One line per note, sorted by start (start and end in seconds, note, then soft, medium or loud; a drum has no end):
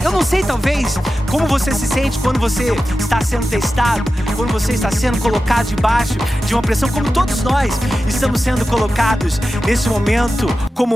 0.00 10.67 G#3 medium
0.00 6.66 D#4 medium
0.10 0.17 G#1 loud
0.10 0.16 G#3 medium
0.10 closed hi-hat medium
0.21 kick loud
0.21 clap loud
0.21 closed hi-hat loud
0.31 0.39 G#1 medium
0.31 0.36 F#3 medium
0.31 closed hi-hat medium
0.42 0.49 G#1 medium
0.42 0.48 G#3 medium
0.42 open hi-hat loud
0.53 0.60 G#1 loud
0.53 closed hi-hat medium
0.64 0.68 F#3 medium
0.64 kick loud
0.64 closed hi-hat loud
0.74 0.82 G#1 medium
0.74 0.80 G#3 medium
0.74 closed hi-hat medium
0.85 0.92 G#1 loud
0.85 clap medium
0.85 open hi-hat loud
0.96 1.03 G#1 medium
0.96 1.00 F#3 medium
0.96 closed hi-hat medium
1.06 1.13 G#3 medium
1.06 kick loud
1.06 clap loud
1.06 closed hi-hat loud
1.17 1.24 G#1 medium
1.17 closed hi-hat medium
1.28 1.35 G#1 loud
1.28 1.32 F#3 medium
1.28 open hi-hat loud
1.39 1.46 G#1 medium
1.39 1.45 G#3 medium
1.39 closed hi-hat medium
1.49 kick loud
1.49 closed hi-hat loud
1.60 1.67 G#1 medium
1.60 1.64 F#3 medium
1.60 closed hi-hat medium
1.71 1.78 A1 loud
1.71 1.77 G#3 medium
1.71 open hi-hat loud
1.81 1.89 G#1 loud
1.81 closed hi-hat soft
1.92 1.96 F#3 medium
1.92 kick loud
1.92 clap loud
1.92 closed hi-hat medium
2.03 2.10 G#1 medium
2.03 2.09 G#3 medium
2.03 open hi-hat medium
2.14 2.21 G#1 loud
2.14 open hi-hat loud
2.24 2.32 G#1 medium
2.24 2.28 F#3 medium
2.24 closed hi-hat medium
2.35 2.41 G#3 medium
2.35 kick loud
2.35 closed hi-hat loud
2.46 2.53 G#1 medium
2.46 closed hi-hat medium
2.56 2.64 G#1 loud
2.56 2.61 F#3 medium
2.56 open hi-hat loud
2.67 2.74 G#1 medium
2.67 2.73 G#3 medium
2.67 closed hi-hat medium
2.78 kick loud
2.78 clap loud
2.78 closed hi-hat medium
2.89 2.96 G#1 medium
2.89 2.93 F#3 medium
2.89 closed hi-hat medium
2.99 3.07 G#1 medium
2.99 3.05 G#3 medium
2.99 open hi-hat loud
3.10 3.17 G#1 medium
3.10 closed hi-hat medium
3.21 3.25 F#3 medium
3.21 kick loud
3.21 closed hi-hat medium
3.31 3.39 G#1 medium
3.31 3.38 G#3 medium
3.31 closed hi-hat medium
3.42 3.49 A1 loud
3.42 open hi-hat loud
3.53 3.60 G#1 loud
3.53 3.57 F#3 medium
3.53 closed hi-hat medium
3.64 3.70 G#3 medium
3.64 kick loud
3.64 clap loud
3.64 closed hi-hat medium
3.74 3.82 G#1 medium
3.74 closed hi-hat medium
3.85 3.92 G#1 loud
3.85 3.89 F#3 medium
3.85 open hi-hat loud
3.96 4.03 G#1 medium
3.96 4.02 G#3 medium
3.96 closed hi-hat medium
4.06 kick loud
4.06 closed hi-hat medium
4.17 4.24 G#1 medium
4.17 4.21 F#3 medium
4.17 closed hi-hat medium
4.28 4.35 G#1 loud
4.28 4.34 G#3 medium
4.28 clap medium
4.28 open hi-hat loud
4.39 4.46 G#1 medium
4.39 closed hi-hat medium
4.49 4.53 F#3 medium
4.49 kick loud
4.49 clap loud
4.49 closed hi-hat loud
4.60 4.67 G#1 medium
4.60 4.66 G#3 medium
4.60 closed hi-hat medium
4.71 4.78 G#1 loud
4.71 open hi-hat loud
4.81 4.89 G#1 medium
4.81 4.86 F#3 medium
4.81 closed hi-hat medium
4.92 4.98 G#3 medium
4.92 kick loud
4.92 closed hi-hat medium
5.03 5.10 G#1 medium
5.03 closed hi-hat medium
5.14 5.21 A1 loud
5.14 5.18 F#3 medium
5.14 open hi-hat loud
5.24 5.32 G#1 loud
5.24 5.30 G#3 medium
5.24 closed hi-hat soft
5.35 kick loud
5.35 clap loud
5.35 closed hi-hat medium
5.46 5.53 G#1 medium
5.46 5.50 F#3 medium
5.46 open hi-hat medium
5.56 5.64 G#1 loud
5.56 5.63 G#3 medium
5.56 open hi-hat loud
5.67 5.74 G#1 medium
5.67 closed hi-hat medium
5.78 5.82 F#3 medium
5.78 kick loud
5.78 closed hi-hat medium
5.89 5.96 G#1 medium
5.89 5.95 G#3 medium
5.89 closed hi-hat soft
5.99 6.07 G#1 loud
5.99 6.03 A3 medium
5.99 open hi-hat loud
6.10 6.17 G#1 medium
6.10 6.12 B3 loud
6.10 closed hi-hat medium
6.21 6.25 A3 medium
6.21 kick loud
6.21 clap loud
6.21 closed hi-hat medium
6.31 6.39 G#1 medium
6.31 closed hi-hat medium
6.42 6.49 A1 loud
6.42 6.46 G#3 loud
6.42 open hi-hat loud
6.53 6.60 G#1 medium
6.53 6.57 G#3 loud
6.53 closed hi-hat medium
6.64 6.70 G#3 medium
6.64 10.67 C#4 medium
6.64 kick loud
6.64 closed hi-hat medium
6.74 6.82 G#1 medium
6.74 closed hi-hat medium
6.85 6.92 A1 loud
6.85 6.89 B3 medium
6.85 open hi-hat loud
6.96 7.03 G#1 loud
6.96 7.02 G#3 medium
6.96 closed hi-hat soft
7.06 kick loud
7.06 clap loud
7.06 closed hi-hat medium
7.17 7.24 G#1 medium
7.17 7.21 B3 medium
7.17 closed hi-hat soft
7.28 7.35 G#1 loud
7.28 7.34 G#3 medium
7.28 open hi-hat loud
7.39 7.46 G#1 loud
7.39 closed hi-hat medium
7.49 7.53 B3 medium
7.49 kick loud
7.49 closed hi-hat medium
7.60 7.67 G#1 medium
7.60 7.66 G#3 medium
7.60 closed hi-hat medium
7.71 7.78 G#1 loud
7.71 clap medium
7.71 open hi-hat loud
7.81 7.89 G#1 medium
7.81 7.86 B3 medium
7.81 closed hi-hat soft
7.92 7.98 G#3 medium
7.92 kick loud
7.92 clap loud
7.92 closed hi-hat loud
8.03 8.10 G#1 medium
8.03 closed hi-hat soft
8.14 8.21 G#1 loud
8.14 8.18 B3 medium
8.14 open hi-hat loud
8.24 8.32 G#1 medium
8.24 8.30 G#3 medium
8.24 closed hi-hat soft
8.35 kick loud
8.35 closed hi-hat loud
8.46 8.53 G#1 medium
8.46 8.50 B3 medium
8.46 closed hi-hat soft
8.56 8.64 A1 loud
8.56 8.63 G#3 medium
8.56 open hi-hat loud
8.67 8.74 G#1 loud
8.67 closed hi-hat medium
8.78 8.82 B3 medium
8.78 kick loud
8.78 clap loud
8.78 closed hi-hat medium
8.89 8.96 G#1 medium
8.89 8.95 G#3 medium
8.89 open hi-hat medium
8.99 9.07 G#1 medium
8.99 open hi-hat loud
9.10 9.17 G#1 medium
9.10 9.14 B3 medium
9.10 closed hi-hat medium
9.21 9.27 G#3 medium
9.21 kick loud
9.21 closed hi-hat medium
9.31 9.39 G#1 medium
9.31 closed hi-hat medium
9.42 9.49 G#1 loud
9.42 9.46 B3 medium
9.42 open hi-hat loud
9.53 9.60 G#1 medium
9.53 9.59 G#3 medium
9.53 closed hi-hat medium
9.64 kick loud
9.64 clap loud
9.64 closed hi-hat loud
9.74 9.82 G#1 medium
9.74 9.78 B3 medium
9.74 closed hi-hat medium
9.85 9.92 G#1 medium
9.85 9.91 G#3 medium
9.85 open hi-hat loud
9.96 10.03 G#1 medium
9.96 closed hi-hat medium
10.06 10.11 B3 medium
10.06 kick loud
10.06 closed hi-hat loud
10.17 10.24 G#1 medium
10.17 10.23 G#3 medium
10.17 closed hi-hat medium
10.28 10.35 A1 medium
10.28 open hi-hat loud
10.39 10.46 G#1 loud
10.39 10.43 B3 medium
10.39 closed hi-hat medium
10.49 10.55 G#3 medium
10.49 kick loud
10.49 clap loud
10.49 closed hi-hat loud
10.60 10.67 G#1 medium
10.60 closed hi-hat medium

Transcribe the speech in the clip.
eu não sei, talvez, como você se sente quando você está sendo testado, quando você está sendo colocado debaixo de uma pressão, como todos nós estamos sendo colocados nesse momento como